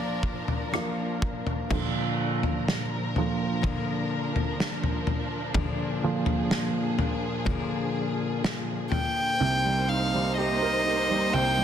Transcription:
0.00 1.67 A#2 medium
0.00 0.71 F3 medium
0.00 1.67 F3 medium
0.00 0.73 A#3 medium
0.00 0.74 A#3 soft
0.00 0.74 D4 medium
0.00 0.74 D4 soft
0.00 1.67 D4 medium
0.00 0.75 F4 medium
0.00 0.75 A#4 medium
0.00 1.67 A#4 medium
0.00 0.73 D5 medium
0.23 kick medium
0.48 floor tom medium
0.72 1.71 F3 medium
0.72 1.72 A#3 medium
0.72 1.69 A#3 soft
0.72 1.73 D4 medium
0.72 1.69 D4 soft
0.72 1.69 F4 medium
0.72 1.74 A#4 medium
0.72 cross-stick loud
1.22 kick medium
1.47 floor tom medium
1.69 3.60 A#2 medium
1.69 2.36 A#2 soft
1.69 3.62 D3 medium
1.69 2.36 D3 soft
1.69 3.62 F3 medium
1.69 9.37 F3 medium
1.69 2.36 F3 soft
1.69 3.65 A#3 medium
1.69 9.37 D4 medium
1.69 5.52 A#4 medium
1.69 kick loud
1.69 floor tom loud
1.69 crash medium
1.74 3.65 D4 medium
1.74 3.66 A#4 medium
2.43 floor tom medium
2.68 snare medium
3.16 3.61 A#2 soft
3.16 3.61 D3 soft
3.16 3.61 F3 soft
3.16 floor tom medium
3.62 5.53 A#2 medium
3.62 5.53 D3 medium
3.62 5.54 F3 medium
3.62 5.55 A#3 medium
3.62 kick medium
3.62 floor tom medium
3.66 5.55 D4 medium
3.66 5.56 A#4 medium
4.36 floor tom medium
4.60 snare medium
4.84 floor tom medium
5.07 floor tom medium
5.54 6.98 A#2 medium
5.54 6.98 D3 medium
5.54 6.99 F3 medium
5.54 7.00 A#3 medium
5.54 6.98 D4 medium
5.54 9.37 G#4 medium
5.54 6.98 A#4 medium
5.54 kick loud
5.54 floor tom loud
6.03 6.67 A#2 medium
6.03 6.67 D3 soft
6.03 6.67 F3 medium
6.26 floor tom medium
6.51 snare loud
6.98 7.46 F3 soft
6.98 7.47 A#3 soft
6.98 7.47 D4 soft
6.98 7.46 A#4 soft
6.98 floor tom medium
7.45 9.39 A#2 medium
7.45 9.40 D3 medium
7.45 9.40 F3 medium
7.45 9.92 A#3 medium
7.45 kick medium
7.45 floor tom medium
7.49 9.41 D4 medium
7.49 9.92 A#4 medium
8.44 snare loud
8.91 9.90 G5 loud
8.91 floor tom medium
9.39 11.32 C2 medium
9.39 11.32 C3 medium
9.39 11.63 A#3 medium
9.39 11.63 D#4 medium
9.39 11.63 C5 medium
9.65 10.12 G3 medium
9.89 11.63 D#4 medium
9.89 10.36 F5 medium
10.14 11.09 G3 medium
10.37 10.84 G4 medium
10.37 11.35 D#5 loud
10.62 11.63 A#4 medium
10.86 11.63 G4 medium
11.10 11.56 G3 medium
11.33 11.63 C2 medium
11.33 11.63 C3 medium
11.33 11.63 G5 loud
11.58 11.63 G3 medium

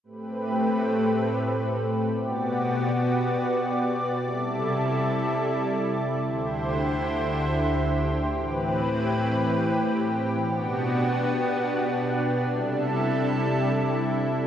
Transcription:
0.04 2.09 A2 medium
0.04 2.09 A3 medium
0.04 2.09 C4 medium
0.04 2.09 G4 medium
0.04 2.09 B4 medium
2.11 4.15 B2 medium
2.11 4.15 B3 medium
2.11 4.15 F#4 medium
2.11 4.15 G4 medium
2.11 6.20 D5 medium
4.17 6.22 C3 medium
4.17 6.22 G3 medium
4.17 6.22 E4 medium
4.17 6.22 A4 medium
6.24 8.29 D2 medium
6.24 8.29 D3 medium
6.24 8.29 E4 medium
6.24 12.41 G4 medium
6.24 8.29 C5 medium
8.31 10.36 A2 medium
8.31 10.36 E3 medium
8.31 10.36 C4 medium
8.31 10.36 B4 medium
10.38 12.43 B2 medium
10.38 12.43 B3 medium
10.38 14.47 D4 medium
10.38 12.43 F#4 medium
12.45 14.47 C3 medium
12.45 14.47 G3 medium
12.45 14.47 E4 medium
12.45 14.47 A4 medium

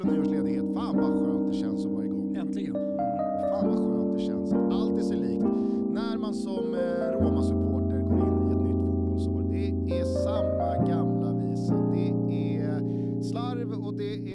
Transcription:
0.04 0.74 G3 medium
0.04 0.75 C4 medium
0.04 0.76 D4 medium
0.04 0.76 D#4 medium
0.08 0.77 A#4 medium
0.94 2.31 G3 medium
0.94 2.31 C4 medium
0.94 2.32 D4 medium
0.94 2.32 D#4 medium
0.98 2.33 A#4 medium
2.75 2.97 D5 soft
2.99 3.18 F5 medium
3.19 3.42 D#5 medium
3.43 3.86 D5 medium
3.61 4.32 G3 medium
3.61 3.70 A3 soft
3.61 4.33 C#4 medium
3.61 4.34 F4 medium
3.66 4.36 A#3 medium
3.66 4.35 A4 medium
4.51 5.41 G3 medium
4.51 5.41 A#3 medium
4.51 5.42 C#4 medium
4.51 5.43 F4 medium
4.55 5.44 A#4 medium
5.41 6.86 G#3 medium
5.41 6.86 A#3 medium
5.41 6.87 C4 medium
5.41 6.87 E4 medium
5.45 6.88 G4 medium
6.57 6.76 A#4 medium
6.77 7.00 C5 medium
7.01 7.44 E5 medium
7.20 7.91 F2 medium
7.20 7.91 G#3 medium
7.20 7.92 A#3 medium
7.20 7.92 C4 medium
7.20 7.92 D#4 medium
7.24 7.93 G4 medium
8.09 9.47 F2 medium
8.09 9.47 G#3 medium
8.09 9.48 A#3 medium
8.09 9.48 C4 medium
8.09 9.49 D#4 medium
8.14 8.20 F#4 medium
8.21 9.52 G4 medium
9.91 10.14 C5 medium
10.16 10.35 D5 medium
10.36 10.58 D#5 medium
10.60 11.02 F5 medium
10.78 11.49 A#2 medium
10.78 11.50 F3 medium
10.78 11.50 G#3 medium
10.78 11.51 C4 medium
10.78 11.51 D4 medium
10.83 11.51 G4 medium
11.68 13.05 A#2 medium
11.68 13.06 F3 medium
11.68 13.06 G#3 medium
11.68 13.06 C4 medium
11.68 13.07 D4 medium
11.72 13.07 G#4 medium

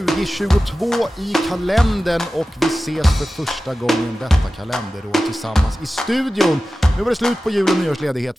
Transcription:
0.08 snare medium
0.08 clap loud
0.08 closed hi-hat medium
0.41 clap soft
0.51 kick loud
0.51 clap medium
0.51 closed hi-hat medium
0.93 clap loud
0.93 closed hi-hat medium
1.35 snare medium
1.35 clap loud
1.35 closed hi-hat medium
1.68 clap soft
1.77 kick loud
1.77 clap medium
1.77 closed hi-hat medium
1.90 clap soft
2.11 clap soft
2.20 clap medium
2.20 closed hi-hat medium
2.42 clap soft
2.62 snare medium
2.62 clap loud
2.62 closed hi-hat medium
2.96 clap soft
3.04 kick loud
3.04 clap loud
3.04 closed hi-hat medium
3.04 crash loud
3.47 clap loud
3.47 closed hi-hat medium
3.89 snare loud
3.89 clap loud
3.89 closed hi-hat medium
4.21 clap soft
4.31 kick loud
4.31 clap loud
4.31 closed hi-hat medium
4.73 clap loud
4.73 closed hi-hat medium
5.15 snare loud
5.15 clap loud
5.15 closed hi-hat medium
5.46 clap soft
5.56 kick loud
5.56 clap loud
5.56 closed hi-hat medium
5.98 clap loud
5.98 closed hi-hat medium
6.41 snare medium
6.41 clap loud
6.41 closed hi-hat medium
6.73 clap soft
6.83 kick loud
6.83 clap loud
6.83 closed hi-hat medium
7.25 clap loud
7.25 closed hi-hat medium
7.47 clap soft
7.58 clap soft
7.68 snare loud
7.68 clap loud
7.68 closed hi-hat medium
8.01 clap soft

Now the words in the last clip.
2022 i kalendern och vi ses för första gången detta kalenderår tillsammans i studion. Nu var det slut på jul och nyårsledighet.